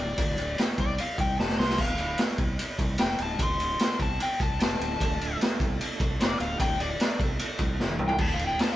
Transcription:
Already playing: electric slide guitar D5
0.00 fingered electric bass D1
0.18 fingered electric bass D1, kick, ride
0.38 fingered electric bass D1, ride
0.58 muted fingered electric bass stroke, snare, ride
0.78 fingered electric bass C2, electric slide guitar D5, kick, ride
0.98 electric slide guitar F5, muted fingered electric bass stroke, ride
1.18 fingered electric bass C2, electric slide guitar G5, kick, ride
1.39 fingered electric bass F1, electric slide guitar A5, snare
1.49 snare
1.58 fingered electric bass C2, electric slide guitar C6, snare
1.69 snare
1.78 fingered electric bass D1, electric slide guitar F5, kick, crash
1.98 fingered electric bass D1, ride
2.18 muted fingered electric bass stroke, snare, ride
2.38 fingered electric bass C2, kick, ride
2.59 muted fingered electric bass stroke, ride
2.79 fingered electric bass C2, kick, ride
2.98 fingered electric bass F1, electric slide guitar G5, snare, ride
3.18 fingered electric bass D1, ride
3.23 electric slide guitar A5
3.39 fingered electric bass D1, electric slide guitar C6, kick, ride
3.60 fingered electric bass D1, ride
3.79 muted fingered electric bass stroke, snare, ride
4.00 fingered electric bass C2, electric slide guitar A5, kick, ride
4.20 electric slide guitar G5, muted fingered electric bass stroke, ride
4.40 fingered electric bass C2, electric slide guitar A5, kick, ride
4.59 fingered electric bass F1, electric slide guitar A5, snare, ride
4.69 tonewheel organ G3 A3
4.74 tonewheel organ B3 C4
4.80 fingered electric bass D1, tonewheel organ D4 E4, ride
4.86 tonewheel organ F4 G4
4.92 tonewheel organ A4 B4
4.97 fingered electric bass D1, tonewheel organ A3 D4 F4 A4 C5, kick
5.01 ride
5.20 fingered electric bass D1, ride
5.41 muted fingered electric bass stroke, snare, ride
5.60 fingered electric bass C2, kick, ride
5.80 muted fingered electric bass stroke, ride
6.00 fingered electric bass C2, kick, ride
6.20 fingered electric bass F1, electric slide guitar D5, snare, ride
6.40 fingered electric bass D1, electric slide guitar F5, ride
6.60 fingered electric bass D1, electric slide guitar G5, kick, ride
6.80 fingered electric bass D1, electric slide guitar D5, ride
7.00 muted fingered electric bass stroke, snare, ride
7.19 fingered electric bass C2, kick, ride
7.39 muted fingered electric bass stroke, ride
7.59 fingered electric bass C2, kick, ride
7.79 fingered electric bass F1, snare
7.89 high tom
7.99 fingered electric bass C2, mid tom
8.08 electric slide guitar G5, floor tom
8.18 fingered electric bass D1, tonewheel organ A3 D4 F4, electric slide guitar A5, kick, crash
8.34 electric slide guitar F5
8.39 fingered electric bass D1, ride
8.47 electric slide guitar G5
8.59 electric slide guitar A5, muted fingered electric bass stroke, snare, ride
8.72 electric slide guitar F5

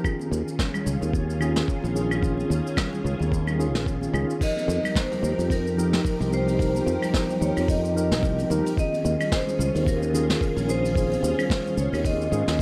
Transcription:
0.03 tine electric piano D#3 C#4 F4 G#4, string machine D#3 C#4 F4 G#4, kick, cabasa, claves
0.20 high conga, cabasa
0.31 fretless electric bass D#2, cabasa
0.48 cabasa
0.59 kick, snare, high conga, low conga, cabasa
0.74 low conga, cabasa, claves
0.86 fretless electric bass C#2, cabasa
1.01 fretless electric bass D#2, high conga, cabasa
1.13 kick, cabasa
1.30 cabasa
1.40 tine electric piano D#3 C#4 F4 G#4, high conga, cabasa, claves
1.56 snare, cabasa
1.68 kick, cabasa
1.83 fretless electric bass A#1, high conga, cabasa
1.94 tine electric piano D#3 C#4 F4 G#4, cabasa
2.11 cabasa, claves
2.21 tine electric piano D#3 C#4 F4 G#4, kick, cabasa
2.37 high conga, cabasa
2.50 fretless electric bass D#2, cabasa
2.67 cabasa
2.76 kick, snare, high conga, low conga, cabasa, claves
2.93 low conga, cabasa
3.04 fretless electric bass C#2, cabasa
3.20 fretless electric bass D#2, high conga, cabasa
3.32 kick, cabasa
3.47 low conga, cabasa, claves
3.58 tine electric piano D#3 C#4 F4 G#4, high conga, cabasa
3.75 fretless electric bass A#1, snare, cabasa
3.86 kick, cabasa
4.01 high conga, cabasa
4.13 fretless electric bass C#2, tine electric piano D#3 C#4 F4 G#4, cabasa, claves
4.30 cabasa
4.39 tine electric piano F3 D#4 G4 A#4, string machine F3 D#4 G4 A#4, kick, open hi-hat, crash, cabasa
4.43 vibraphone D#5
4.57 open hi-hat, high conga, cabasa
4.68 fretless electric bass F2, cabasa
4.84 open hi-hat, high bongo, low conga, cabasa, claves
4.95 vibraphone C5, kick, snare, open hi-hat, high conga, cabasa
5.11 open hi-hat, low conga, cabasa
5.22 fretless electric bass D#2, high bongo, cabasa
5.38 fretless electric bass F2, open hi-hat, high conga, cabasa
5.50 vibraphone A#4, kick, open hi-hat, cabasa
5.67 cabasa
5.77 tine electric piano F3 D#4 G4 A#4, high bongo, high conga, cabasa
5.93 snare, open hi-hat, cabasa
6.05 kick, open hi-hat, cabasa
6.20 fretless electric bass C2, open hi-hat, high bongo, high conga, cabasa
6.31 tine electric piano F3 D#4 G4 A#4, vibraphone C5, cabasa
6.48 open hi-hat, cabasa
6.57 tine electric piano F3 D#4 G4 A#4, kick, open hi-hat
6.62 cabasa
6.74 open hi-hat, high bongo, high conga, cabasa
6.86 fretless electric bass F2, cabasa
7.02 open hi-hat, low conga, cabasa, claves
7.13 kick, snare, open hi-hat, high bongo, high conga, cabasa
7.29 open hi-hat, low conga, cabasa
7.41 fretless electric bass D#2, vibraphone C#5, cabasa
7.56 fretless electric bass F2, open hi-hat, high conga, cabasa, claves
7.68 vibraphone D#5, kick, open hi-hat, high bongo, cabasa
7.85 cabasa
7.95 tine electric piano F3 D#4 G4 A#4, high conga, cabasa
8.11 fretless electric bass C2, snare, open hi-hat, high bongo, cabasa
8.22 kick, open hi-hat, cabasa
8.38 open hi-hat, high conga, cabasa
8.50 fretless electric bass D#2, tine electric piano F3 D#4 G4 A#4, low conga, cabasa
8.66 open hi-hat, high bongo, cabasa
8.76 tine electric piano D#3 F4 G#4, string machine D#3 C#4 F4 G#4, vibraphone D#5, kick, open hi-hat, cabasa
8.93 open hi-hat, high conga, cabasa
9.04 fretless electric bass D#2, high bongo, cabasa
9.20 open hi-hat, low conga, cabasa, claves
9.32 vibraphone C5, kick, snare, open hi-hat, high conga, cabasa
9.47 open hi-hat, low conga, cabasa
9.59 fretless electric bass C#2, high bongo, cabasa
9.75 fretless electric bass D#2, open hi-hat, high conga, cabasa
9.86 vibraphone A#4, kick, open hi-hat, cabasa
10.02 high bongo, cabasa
10.13 tine electric piano D#3 C#4 F4 G#4, high conga, cabasa
10.30 snare, open hi-hat, cabasa
10.41 kick, open hi-hat, cabasa
10.55 fretless electric bass A#1, open hi-hat, high bongo, high conga, cabasa
10.67 tine electric piano D#3 C#4 F4 G#4, vibraphone C5, cabasa
10.85 open hi-hat, cabasa
10.94 tine electric piano D#3 C#4 F4 G#4, kick, open hi-hat, high bongo, cabasa
11.10 open hi-hat, high conga, cabasa
11.23 fretless electric bass D#2, cabasa
11.39 open hi-hat, low conga, cabasa, claves
11.50 kick, snare, open hi-hat, high bongo, high conga, cabasa
11.66 open hi-hat, low conga, cabasa
11.77 fretless electric bass C#2, vibraphone C#5, cabasa
11.93 fretless electric bass D#2, open hi-hat, high bongo, high conga, cabasa, claves
12.04 vibraphone D#5, kick, open hi-hat, cabasa
12.22 cabasa
12.31 fretless electric bass G#2, tine electric piano D#3 C#4 F4 G#4, high conga, cabasa
12.47 fretless electric bass D#2, snare, open hi-hat, high bongo, cabasa

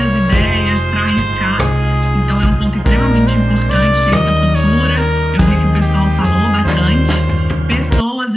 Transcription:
Already playing: fingered electric bass C2, grand piano C3 G3 C4 E4 A#4, tonewheel organ G3 C4 E4 A#4, trumpet C#5
0.32 fingered electric bass F1, tonewheel organ G#3 D#4 F4 C5, grand piano D#4 F4 G4 G#4, trumpet C5, kick, closed hi-hat
0.75 closed hi-hat
1.17 fingered electric bass G1, closed hi-hat
1.58 fingered electric bass C2, grand piano G#3 D#4 F4 G#4, trumpet G#4, cross-stick, closed hi-hat
2.02 closed hi-hat
2.43 kick, closed hi-hat
2.84 fingered electric bass A#1, grand piano A#2 G#3 C4 C#4 A#4, tonewheel organ G#3 C4 D4 A#4, trumpet A#4, kick, closed hi-hat
2.92 grand piano D4
3.28 trumpet C5, closed hi-hat
3.70 fingered electric bass C2, trumpet D5, closed hi-hat
4.11 fingered electric bass D#2, grand piano D#3 F3 C#4 D#4 A#4, tonewheel organ G3 C#4 D#4 A#4, trumpet D#5, cross-stick, closed hi-hat
4.17 grand piano G3
4.55 trumpet C#5, closed hi-hat
4.97 trumpet A#4, closed hi-hat
5.39 fingered electric bass D#2, grand piano D#3 G#3 C4 D#4 B4, tonewheel organ G#3 C4 D#4 C5, trumpet G#4, kick, closed hi-hat
5.48 grand piano C5
5.81 trumpet G4, closed hi-hat
6.22 fingered electric bass F2, trumpet G#4, closed hi-hat
6.64 fingered electric bass D#2, grand piano D#3 G3 C#4 F4 C5, tonewheel organ G3 C#4 F4 C5, trumpet C5, snare
7.09 snare
7.29 mid tom
7.50 floor tom
7.71 floor tom
7.91 fingered electric bass C#2, grand piano C3 C#3 D#4 E4 C5, tonewheel organ F3 D#4 F4 D#5, trumpet A#4, kick, closed hi-hat

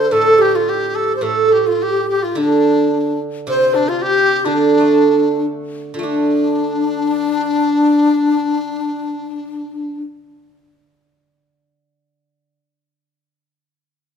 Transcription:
Already playing: guzheng D3, xiao A4, dizi C5
0.11 guzheng A2, xiao A4, dizi A4
0.39 xiao G4, dizi G4
0.55 dizi F4, xiao F4
0.69 dizi G4, xiao G4
0.95 dizi A4
1.16 dizi C5
1.21 guzheng A2, dizi A4
1.26 xiao A4
1.52 dizi G4
1.66 dizi F4, xiao F4
1.82 dizi G4, xiao G4
2.09 dizi G4
2.23 dizi F4, xiao F4
2.35 guzheng D3, dizi D4, xiao D4
2.95 xiao D4
3.47 guzheng C3, xiao C5, dizi C5
3.74 dizi D4
3.88 dizi F4, xiao F4
4.02 dizi G4, xiao G4
4.45 guzheng D3, dizi D4, xiao D4
4.80 guzheng A3
5.94 guzheng D3, xiao F4
5.99 guzheng A3
6.03 guzheng D4, xiao D4, dizi D4

